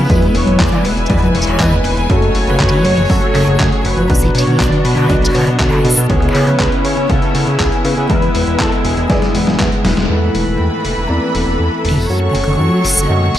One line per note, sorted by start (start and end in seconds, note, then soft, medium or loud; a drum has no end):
0.00 2.06 B3 medium
0.00 0.36 B4 loud
0.10 0.30 E2 loud
0.10 1.07 G#3 medium
0.10 1.07 B3 medium
0.10 1.07 E4 medium
0.10 2.08 E4 medium
0.10 1.07 B4 loud
0.10 4.06 G#5 medium
0.10 kick loud
0.10 closed hi-hat medium
0.22 closed hi-hat soft
0.34 0.45 E1 medium
0.34 0.61 C#5 loud
0.34 open hi-hat loud
0.47 0.57 E1 loud
0.47 closed hi-hat soft
0.59 0.70 E2 medium
0.59 0.86 D5 loud
0.59 kick loud
0.59 clap loud
0.59 closed hi-hat medium
0.72 closed hi-hat soft
0.85 0.95 E1 medium
0.85 1.36 B4 loud
0.85 open hi-hat loud
0.97 1.07 E1 loud
0.97 closed hi-hat soft
1.10 1.30 E2 loud
1.10 2.07 G#3 medium
1.10 2.07 B3 medium
1.10 2.07 E4 medium
1.10 2.07 D5 medium
1.10 kick loud
1.10 closed hi-hat medium
1.22 closed hi-hat soft
1.35 1.45 E1 loud
1.35 1.61 C#5 loud
1.35 open hi-hat loud
1.47 1.57 E1 loud
1.47 closed hi-hat soft
1.60 1.80 E2 medium
1.60 2.09 B4 loud
1.60 kick loud
1.60 clap loud
1.60 closed hi-hat medium
1.72 closed hi-hat soft
1.85 1.95 E1 medium
1.85 open hi-hat loud
1.97 2.07 E1 loud
1.97 closed hi-hat soft
2.10 2.30 F#2 loud
2.10 4.08 F#3 medium
2.10 3.07 A3 medium
2.10 3.07 C#4 medium
2.10 4.08 F#4 medium
2.10 3.07 F#4 medium
2.10 2.49 A4 loud
2.10 3.07 A4 loud
2.10 4.08 C#5 medium
2.10 kick loud
2.10 closed hi-hat medium
2.22 closed hi-hat soft
2.35 2.45 F#1 medium
2.35 open hi-hat loud
2.47 2.57 F#1 loud
2.47 2.86 B4 loud
2.47 closed hi-hat soft
2.60 2.70 F#2 medium
2.60 kick loud
2.60 clap loud
2.60 closed hi-hat medium
2.72 closed hi-hat soft
2.85 2.95 F#1 medium
2.85 3.11 C#5 loud
2.85 open hi-hat loud
2.97 3.07 F#1 loud
2.97 closed hi-hat soft
3.10 3.20 F#2 medium
3.10 4.07 A3 medium
3.10 4.07 C#4 medium
3.10 4.07 F#4 medium
3.10 3.49 A4 loud
3.10 4.07 C#5 medium
3.10 kick loud
3.10 closed hi-hat medium
3.22 closed hi-hat soft
3.35 3.45 F#1 medium
3.35 open hi-hat loud
3.47 3.57 F#1 medium
3.47 3.86 G#4 loud
3.47 closed hi-hat soft
3.60 3.70 F#2 medium
3.60 kick loud
3.60 clap loud
3.60 closed hi-hat medium
3.72 closed hi-hat soft
3.85 3.95 F#1 loud
3.85 4.34 B4 loud
3.85 open hi-hat loud
3.97 4.07 F#1 loud
3.97 closed hi-hat soft
4.10 4.30 B1 loud
4.10 5.07 B2 medium
4.10 5.07 F#3 medium
4.10 5.07 B3 medium
4.10 10.06 B3 medium
4.10 5.07 D4 medium
4.10 6.08 D4 medium
4.10 6.08 F#4 medium
4.10 5.07 B4 loud
4.10 kick loud
4.10 closed hi-hat medium
4.22 closed hi-hat soft
4.35 4.45 B2 medium
4.35 4.61 C#5 loud
4.35 open hi-hat loud
4.47 4.57 B2 medium
4.47 closed hi-hat soft
4.60 4.70 B1 medium
4.60 4.84 D5 loud
4.60 kick loud
4.60 clap loud
4.60 closed hi-hat medium
4.72 closed hi-hat soft
4.85 4.95 B2 medium
4.85 5.31 B4 loud
4.85 open hi-hat loud
4.97 5.07 B2 loud
4.97 closed hi-hat soft
5.10 5.30 B1 loud
5.10 6.07 B2 medium
5.10 6.07 F#3 medium
5.10 6.07 B3 medium
5.10 6.07 D4 medium
5.10 6.07 D5 loud
5.10 kick loud
5.10 closed hi-hat medium
5.22 closed hi-hat soft
5.34 5.45 B2 loud
5.34 5.46 C#5 loud
5.34 open hi-hat loud
5.47 5.57 B2 loud
5.47 closed hi-hat soft
5.60 5.70 B1 medium
5.60 6.11 A4 medium
5.60 kick loud
5.60 clap loud
5.60 closed hi-hat medium
5.72 closed hi-hat soft
5.85 5.95 B2 loud
5.85 open hi-hat loud
5.97 6.07 B2 loud
5.97 closed hi-hat soft
6.10 6.30 C#2 loud
6.10 7.07 C#3 medium
6.10 7.07 B3 medium
6.10 8.08 C#4 medium
6.10 10.06 E4 medium
6.10 7.07 E4 medium
6.10 6.49 G#4 loud
6.10 7.07 G#4 medium
6.10 7.07 C#5 loud
6.10 kick loud
6.10 closed hi-hat medium
6.22 closed hi-hat soft
6.35 6.45 C#3 medium
6.35 open hi-hat loud
6.47 6.57 C#3 medium
6.47 6.86 B4 loud
6.47 closed hi-hat soft
6.60 6.70 C#2 medium
6.60 kick loud
6.60 clap loud
6.60 closed hi-hat medium
6.72 closed hi-hat soft
6.85 6.95 C#3 medium
6.85 7.11 C#5 loud
6.85 open hi-hat loud
6.97 7.07 C#3 loud
6.97 closed hi-hat soft
7.10 7.20 C#2 medium
7.10 8.07 C#3 medium
7.10 8.07 B3 medium
7.10 8.07 E4 medium
7.10 7.49 A4 loud
7.10 8.07 F#5 loud
7.10 8.07 G#5 medium
7.10 kick loud
7.10 closed hi-hat medium
7.22 closed hi-hat soft
7.35 7.45 C#3 loud
7.35 open hi-hat loud
7.47 7.57 C#3 loud
7.47 7.86 G#4 loud
7.47 closed hi-hat soft
7.60 7.70 C#2 medium
7.60 kick loud
7.60 clap loud
7.60 closed hi-hat medium
7.72 closed hi-hat soft
7.85 7.95 C#3 loud
7.85 8.09 B4 medium
7.85 open hi-hat loud
7.97 8.07 C#3 loud
7.97 closed hi-hat soft
8.10 8.30 E2 loud
8.10 9.07 G#3 medium
8.10 10.08 G#3 medium
8.10 9.07 B3 medium
8.10 9.07 E4 medium
8.10 8.62 B4 loud
8.10 9.07 B4 loud
8.10 kick loud
8.10 closed hi-hat loud
8.22 closed hi-hat soft
8.35 8.45 E1 medium
8.35 open hi-hat loud
8.47 8.57 E1 medium
8.47 closed hi-hat soft
8.60 8.70 E2 medium
8.60 8.86 A4 loud
8.60 kick loud
8.60 clap loud
8.60 closed hi-hat loud
8.72 closed hi-hat soft
8.85 8.95 E1 medium
8.85 9.85 G#4 medium
8.85 open hi-hat loud
8.97 9.07 E1 loud
8.97 closed hi-hat soft
9.10 9.20 E2 medium
9.10 9.32 G#3 medium
9.10 9.32 B3 medium
9.10 9.32 E4 medium
9.10 9.32 D5 medium
9.10 kick loud
9.10 snare medium
9.10 closed hi-hat medium
9.22 snare medium
9.22 closed hi-hat soft
9.35 9.45 E1 medium
9.35 9.82 G#3 medium
9.35 9.82 B3 medium
9.35 9.82 E4 medium
9.35 9.82 B4 medium
9.35 open hi-hat loud
9.47 9.57 E1 loud
9.47 snare medium
9.47 closed hi-hat soft
9.60 9.70 E2 medium
9.60 kick loud
9.60 snare medium
9.60 clap loud
9.60 closed hi-hat loud
9.72 closed hi-hat soft
9.85 9.95 E1 medium
9.85 10.07 G#3 loud
9.85 10.07 B3 medium
9.85 10.07 E4 medium
9.85 10.07 B4 loud
9.85 snare loud
9.85 open hi-hat loud
9.97 10.07 E1 medium
9.97 snare medium
9.97 closed hi-hat soft
10.10 10.30 E2 medium
10.10 12.08 E3 medium
10.10 11.07 E3 medium
10.10 11.07 A3 medium
10.10 11.07 B3 medium
10.10 12.08 E4 medium
10.10 11.07 E4 medium
10.10 13.37 A4 medium
10.10 12.08 B4 medium
10.10 11.07 B4 medium
10.10 12.08 B5 medium
10.35 10.45 E1 medium
10.35 open hi-hat loud
10.47 10.57 E1 medium
10.60 10.70 E2 medium
10.85 10.95 E1 medium
10.85 open hi-hat loud
10.97 11.07 E1 medium
11.10 11.20 E2 medium
11.10 12.07 E3 medium
11.10 12.07 A3 medium
11.10 12.07 B3 medium
11.10 12.07 E4 medium
11.10 12.07 D5 medium
11.35 11.45 E1 medium
11.35 open hi-hat medium
11.47 11.57 E1 medium
11.60 11.70 E2 medium
11.85 11.95 E1 medium
11.85 open hi-hat loud
11.97 12.07 E1 medium
12.10 12.30 F#2 medium
12.10 13.37 F#3 medium
12.10 13.07 A3 medium
12.10 13.07 C#4 medium
12.10 13.07 F#4 medium
12.10 13.37 F#4 medium
12.10 13.37 C#5 medium
12.10 13.07 C#5 medium
12.10 13.37 C#6 medium
12.35 12.45 F#1 medium
12.35 open hi-hat medium
12.47 12.57 F#1 medium
12.60 12.70 F#2 medium
12.85 12.95 F#1 medium
12.85 open hi-hat loud
12.97 13.07 F#1 medium
13.10 13.30 F#2 medium
13.10 13.37 A3 medium
13.10 13.37 C#4 medium
13.10 13.37 F#4 medium
13.10 13.37 F#5 medium